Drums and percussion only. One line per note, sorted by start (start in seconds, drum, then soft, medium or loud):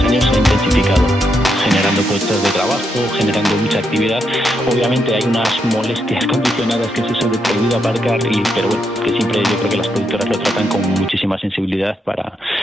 0.09 closed hi-hat soft
0.09 cabasa soft
0.21 closed hi-hat loud
0.21 high tom medium
0.21 cabasa medium
0.34 closed hi-hat medium
0.34 cabasa soft
0.46 kick loud
0.46 clap loud
0.46 closed hi-hat medium
0.46 high tom medium
0.46 cabasa soft
0.59 closed hi-hat soft
0.59 cabasa soft
0.71 kick medium
0.71 closed hi-hat loud
0.71 cabasa medium
0.84 closed hi-hat medium
0.84 cabasa soft
0.96 kick loud
0.96 closed hi-hat medium
0.96 cabasa soft
1.09 closed hi-hat soft
1.09 cabasa soft
1.21 closed hi-hat loud
1.21 cabasa medium
1.34 closed hi-hat medium
1.34 high tom medium
1.34 cabasa soft
1.46 clap loud
1.46 closed hi-hat medium
1.46 cabasa soft
1.58 closed hi-hat soft
1.58 cabasa soft
1.71 snare loud
1.71 closed hi-hat loud
1.71 cabasa medium
1.83 closed hi-hat medium
1.83 cabasa soft
1.96 closed hi-hat soft
2.08 closed hi-hat soft
2.21 closed hi-hat medium
2.34 closed hi-hat medium
2.46 clap loud
2.46 closed hi-hat soft
2.59 closed hi-hat soft
2.71 closed hi-hat medium
2.84 closed hi-hat soft
2.96 closed hi-hat soft
3.09 closed hi-hat soft
3.21 closed hi-hat medium
3.34 closed hi-hat soft
3.46 clap loud
3.46 closed hi-hat soft
3.59 closed hi-hat soft
3.71 closed hi-hat medium
3.84 closed hi-hat soft
3.96 closed hi-hat soft
4.09 closed hi-hat soft
4.21 closed hi-hat medium
4.34 closed hi-hat medium
4.46 clap loud
4.46 closed hi-hat soft
4.59 closed hi-hat soft
4.71 closed hi-hat medium
4.84 closed hi-hat soft
4.96 closed hi-hat soft
5.09 closed hi-hat soft
5.21 closed hi-hat medium
5.34 closed hi-hat soft
5.46 clap loud
5.46 closed hi-hat soft
5.59 closed hi-hat soft
5.71 closed hi-hat medium
5.84 closed hi-hat soft
5.96 closed hi-hat soft
6.09 closed hi-hat soft
6.21 closed hi-hat medium
6.34 closed hi-hat soft
6.46 clap loud
6.46 closed hi-hat soft
6.59 closed hi-hat soft
6.71 closed hi-hat medium
6.84 closed hi-hat soft
6.96 closed hi-hat soft
7.09 closed hi-hat soft
7.21 closed hi-hat medium
7.34 closed hi-hat soft
7.46 clap loud
7.46 closed hi-hat soft
7.59 closed hi-hat soft
7.71 closed hi-hat medium
7.83 closed hi-hat soft
7.96 closed hi-hat soft
8.08 closed hi-hat soft
8.21 closed hi-hat medium
8.33 closed hi-hat soft
8.46 clap loud
8.46 closed hi-hat soft
8.58 closed hi-hat soft
8.71 closed hi-hat medium
8.83 closed hi-hat soft
8.96 closed hi-hat soft
9.08 closed hi-hat soft
9.21 closed hi-hat medium
9.33 closed hi-hat soft
9.46 clap loud
9.46 closed hi-hat soft
9.58 closed hi-hat soft
9.71 closed hi-hat medium
9.83 closed hi-hat soft
9.96 closed hi-hat soft
10.09 closed hi-hat soft
10.21 closed hi-hat medium
10.34 closed hi-hat soft
10.46 clap loud
10.46 closed hi-hat soft
10.59 closed hi-hat soft
10.71 closed hi-hat medium
10.84 closed hi-hat soft
10.96 closed hi-hat soft